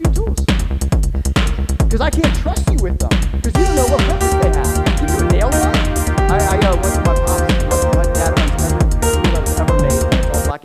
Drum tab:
CC |----------------|----------------|x---------------|----------------|
HH |xx-xxx-xxx-xxx-x|xx-xxx-xxx-xxx-x|xxoxxxoxxxoxxxox|xxoxxxoxxxoxxxox|
SD |----o-------o---|----o-------o---|----o-------o---|----o-------o---|
T2 |----------------|----------------|----------------|---------o------|
BD |o---o---o---o---|o---o---o---o---|o---o---o---o---|o---o---o---o---|

CC |----------------|----------------|
HH |xxoxxxoxxxoxxxox|xxoxxxoxxxoxxxox|
SD |----o-------o---|----o-------o---|
T2 |----------------|---------o------|
BD |o---o---o---o---|o---o---o---o---|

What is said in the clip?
you tools. Because I can't trust you with them, because you don't know what purpose they have give you a nail gun? I, I uh, went to my pop's. My, my dad owns every tool that was ever made, and it's all black